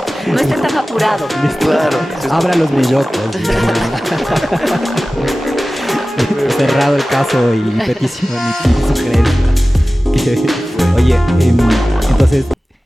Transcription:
Already playing: D#1 D#4 F4 G#4
0.07 kick, snare, closed hi-hat, shaker
0.26 G#1 C4 D#4 F4 G#4
0.38 closed hi-hat, shaker
0.56 C4 D#4 F4 G#4, shaker
0.68 kick, snare, closed hi-hat, shaker
0.88 D#1, closed hi-hat
0.99 G#4, closed hi-hat, shaker
1.18 G#4, cross-stick, closed hi-hat, shaker
1.30 F4, kick, snare, closed hi-hat, shaker
1.49 G#1
1.61 C4 D#4 F4 G#4, closed hi-hat, shaker
1.79 F4, cross-stick, shaker
1.91 F4, kick, snare, closed hi-hat, shaker
2.10 D#1, cross-stick, shaker
2.21 shaker
2.40 closed hi-hat, shaker
2.53 kick, snare, closed hi-hat, shaker
2.71 G#1 C4 D#4 F4 G#4
2.83 closed hi-hat, shaker
3.02 shaker
3.14 kick, snare, closed hi-hat, shaker
3.33 closed hi-hat
3.44 A#4, closed hi-hat, shaker
3.63 G#1, closed hi-hat, shaker
3.75 A#1 A#3 C5 D5, kick, snare, closed hi-hat, shaker
4.05 A#1, snare, closed hi-hat, shaker
4.24 G#4, shaker
4.36 kick, snare, closed hi-hat, shaker
4.55 shaker
4.67 G#1, snare, shaker
4.85 closed hi-hat, shaker
4.97 kick, snare, closed hi-hat, shaker
5.15 D2 C4 D4 G#4 A#4
5.28 snare, closed hi-hat, shaker
5.46 C4 D4 G#4 A#4, shaker
5.59 kick, snare, closed hi-hat, shaker
5.62 snare
5.65 snare
5.68 snare
5.74 G#1, snare, closed hi-hat
5.89 G#4, snare, closed hi-hat, shaker
6.08 G#4, shaker
6.19 kick, snare, closed hi-hat, shaker
6.39 D2, shaker
6.50 C4 D4 G#4 A#4, snare, shaker
6.59 closed hi-hat
6.69 A#4, snare, shaker
6.80 C#2, kick, snare, closed hi-hat, shaker
6.99 A#1, snare, shaker
7.12 F4, snare, shaker
7.30 F4, snare, closed hi-hat, shaker
7.42 reverse cymbal
8.34 F4
8.65 F1 C4 D#4 F4 G#4, kick, open hi-hat, crash, shaker
8.83 open hi-hat
8.95 open hi-hat, shaker
9.13 G#4, kick, cross-stick, open hi-hat, shaker
9.26 F1, snare, open hi-hat, shaker
9.45 cross-stick, open hi-hat
9.56 open hi-hat, shaker
9.75 kick, open hi-hat, shaker
9.87 open hi-hat, shaker
10.06 C4 D#4 F4 G#4, open hi-hat
10.18 open hi-hat, shaker
10.36 C4 D#4 F4 G#4, open hi-hat, shaker
10.48 snare, open hi-hat, shaker
10.67 open hi-hat
10.79 F2 G#4, open hi-hat, shaker
10.98 D#1 G#4, cross-stick, open hi-hat, shaker
11.10 F4, open hi-hat, shaker
11.28 F2, open hi-hat
11.40 C4 D#4 F4 G#4, open hi-hat, shaker
11.59 G#1 F4, cross-stick, open hi-hat, shaker
11.71 F4, snare, open hi-hat, shaker
11.90 cross-stick, open hi-hat
11.92 cross-stick
11.96 cross-stick
11.98 cross-stick
12.00 F1, cross-stick, open hi-hat, shaker
12.20 kick, open hi-hat, shaker
12.32 open hi-hat, shaker
12.51 F4

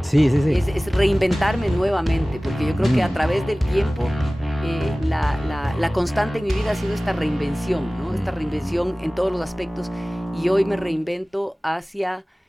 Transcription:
0.17 G#1, floor tom
0.36 mid tom
0.55 G1, kick, floor tom
0.93 G1, kick, floor tom
1.12 floor tom
1.30 G1, snare
1.68 floor tom
2.06 G1, kick, floor tom, mid tom
2.45 D2, floor tom
2.82 G1, snare
3.22 C#2, floor tom
3.61 D2, kick, floor tom
3.81 floor tom
3.99 D2, floor tom, mid tom
4.21 floor tom
4.40 D2
4.81 floor tom
5.03 floor tom
5.23 D2, kick, floor tom, mid tom
5.64 A1, floor tom
6.06 D2
6.49 A#1, kick, ride

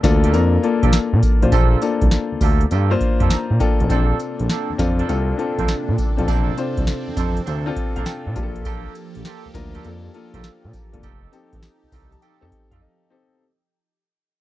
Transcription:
Already playing: A#3 D4 F4 A4 A5
0.03 D2 A#3 D4 F4 A4, kick, snare, closed hi-hat, tambourine
0.23 A#3 F4 G4 A4, closed hi-hat
0.33 F2 A#3 D4 F4 A#4, closed hi-hat, tambourine
0.63 A#3 D4 F4 A4, closed hi-hat
0.82 A#1 A#3 F4 G4 A4, kick, closed hi-hat
0.93 snare, closed hi-hat, tambourine
1.13 A#2
1.23 kick, closed hi-hat, tambourine
1.42 A1 A#3 D4 F4 C5, closed hi-hat
1.52 A#1 A#3 F4 G4 A4, kick, closed hi-hat, tambourine
1.81 A#3 D4 F4 A4, closed hi-hat, tambourine
2.01 C2, kick, closed hi-hat
2.11 snare, closed hi-hat, tambourine
2.32 D2
2.41 D2 A#3 F4 G4 A4, kick, open hi-hat, tambourine
2.61 closed hi-hat
2.71 G2 A#3 F4 G4 A4, closed hi-hat, tambourine
2.90 A#3 D4 F4 C5
3.01 kick, closed hi-hat
3.20 F2 A#3 F4 G4 A4, kick, closed hi-hat
3.30 A#5, snare, closed hi-hat, tambourine
3.50 A#2
3.59 A#3 D4 F4 A4 G5, kick, closed hi-hat, tambourine
3.80 A1, closed hi-hat
3.89 A#1 C3 A#3 C4 D4 F4 A4, kick, closed hi-hat, tambourine
4.20 closed hi-hat, tambourine
4.39 A#1, closed hi-hat
4.49 A#3 C4 D4 A4, snare, closed hi-hat, tambourine
4.70 F2
4.78 F2 C4 D4 F4 A4, kick, snare, closed hi-hat, tambourine
4.99 A#3 C4 D4 A4, closed hi-hat
5.08 C2 C4 D4 F4 A4, closed hi-hat, tambourine
5.38 C4 D4 F4 A4, closed hi-hat
5.58 A#1 A#3 C4 D4 A4, kick, closed hi-hat
5.68 snare, closed hi-hat, tambourine
5.89 A#2
5.98 kick, closed hi-hat, tambourine
6.17 A1 C4 D4 F4 A4, closed hi-hat
6.27 A#1 A#3 C4 D4 A4, kick, closed hi-hat, tambourine
6.57 C4 D4 F4 C5, closed hi-hat, tambourine
6.77 C2, kick, closed hi-hat
6.87 snare, closed hi-hat, tambourine
7.08 F2
7.16 F2 A#3 C4 D4 A4, kick, closed hi-hat, tambourine
7.37 closed hi-hat
7.46 D2 A#3 C4 D4 A4, closed hi-hat, tambourine
7.66 C4 D4 F4 A4
7.76 D5, kick, closed hi-hat
7.96 A#1 A#3 C4 D4 A4 F5, closed hi-hat
8.06 G5, snare, closed hi-hat, tambourine
8.27 A#2
8.35 A#1 F3 A#3 D4 F4 G4 A5, kick, closed hi-hat, tambourine
8.43 A4
8.56 closed hi-hat
8.65 A#3 F4 G4 A4, kick, closed hi-hat, tambourine
8.95 closed hi-hat, tambourine
9.15 A#1, closed hi-hat
9.25 A#3 F4 G4 A4, snare, closed hi-hat, tambourine
9.45 D2
9.54 D2 A#3 D4 F4 A#4, kick, snare, closed hi-hat, tambourine
9.74 A#3 F4 G4 A4, closed hi-hat
9.83 F2 A#3 D4 F4 A4, closed hi-hat, tambourine
10.14 A#3 D4 F4 A4, closed hi-hat
10.33 A#1 A#3 F4 G4 A4, kick, closed hi-hat
10.44 snare, closed hi-hat, tambourine
10.64 A#2
10.73 kick, closed hi-hat, tambourine
10.93 G1 A#3 D4 F4 A4, closed hi-hat
11.03 F1 D#4 F4 G4 A4, kick, closed hi-hat, tambourine
11.32 C4 D#4 G4 A4, closed hi-hat, tambourine
11.53 A1, kick, closed hi-hat
11.63 snare, closed hi-hat, tambourine
11.83 C2
11.92 C2 D#4 F4 G4 A4 A#5, kick, open hi-hat, tambourine
12.12 A5, closed hi-hat
12.22 D#4 F4 G4 A4 G5, closed hi-hat, tambourine
12.41 F2 C4 D#4 G4 A4
12.52 G5, kick, closed hi-hat
12.71 F2 D#4 F4 G4 A4 F5, kick, closed hi-hat
12.81 D#5
13.10 C4 D#4 G4 A4 C5

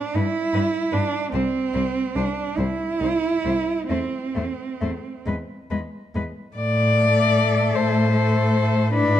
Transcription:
Already playing: D4
0.15 G2 G3 E4 B4
0.53 G2 G3 B4
0.92 G2 G3 D4 B4
1.33 C2 G3 C4 C5
1.74 C2 G3 C5
2.15 C2 G3 D4 C5
2.57 C2 G3 E4 C5
3.00 C2 G3 C5
3.44 C2 G3 C5
3.89 E2 A3 C4 C5
4.35 E2 A3 C5
4.81 E2 A3 C5
5.26 E2 G#3 B4
5.71 E2 G#3 B4
6.15 E2 G#3 B4
6.56 A2 D5
6.96 A3 A4
7.75 A2 C5
8.13 A3 A4
8.93 G#2 D4 E4 B4

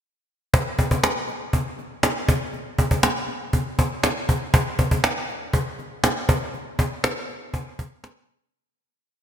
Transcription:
0.54 cajon bass
0.79 cajon bass
0.91 cajon bass
1.04 cajon slap
1.28 cajon slap
1.53 cajon bass
1.79 cajon slap
2.03 cajon slap
2.28 cajon bass
2.53 cajon slap
2.79 cajon bass
2.91 cajon bass
3.03 cajon slap
3.28 cajon slap
3.53 cajon bass
3.79 cajon bass
4.03 cajon slap
4.29 cajon bass
4.54 cajon bass
4.79 cajon bass
4.91 cajon bass
5.04 cajon slap
5.29 cajon slap
5.53 cajon bass
5.79 cajon slap
6.04 cajon slap
6.29 cajon bass
6.54 cajon slap
6.79 cajon bass
7.04 cajon slap
7.29 cajon slap
7.54 cajon bass
7.79 cajon bass
8.04 cajon slap
8.29 cajon slap

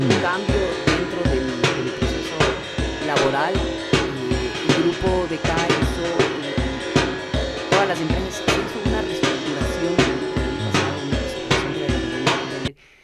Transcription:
0.10 snare, ride
0.33 ride
0.48 kick, snare, ride
0.71 snare, ride
0.87 kick, snare, ride
1.10 ride
1.25 kick, ride
1.48 snare, ride
1.64 snare, ride
1.87 snare, ride
2.02 kick, snare, ride
2.25 snare, ride
2.40 kick, snare, ride
2.63 ride
2.78 kick, ride
3.01 snare, ride
3.16 snare, ride
3.39 ride
3.54 kick, snare, ride
3.78 ride
3.93 kick, snare, ride
4.16 ride
4.31 kick, ride
4.54 snare, ride
4.69 snare, ride
4.92 snare, ride
5.06 kick, ride
5.29 ride
5.44 kick, snare
5.57 snare
5.69 snare
5.82 kick, ride
6.04 snare, ride
6.19 snare, ride
6.42 ride
6.57 kick, ride
6.80 ride
6.96 kick, snare, ride
7.18 ride
7.34 kick, ride
7.57 snare, ride
7.72 snare, ride
7.95 snare, ride
8.10 kick, ride
8.33 ride
8.48 kick, snare, ride
8.70 ride
8.86 kick, ride
9.08 ride
9.23 snare, ride
9.45 snare, ride
9.61 kick, ride
9.83 ride
9.98 kick, snare, ride
10.21 ride
10.37 kick, ride
10.59 ride
10.74 snare, ride
10.97 ride
11.12 kick, snare, ride
11.35 ride
11.51 kick, snare, ride
11.74 ride
11.89 kick, snare, ride
12.12 ride
12.27 snare, ride
12.50 ride

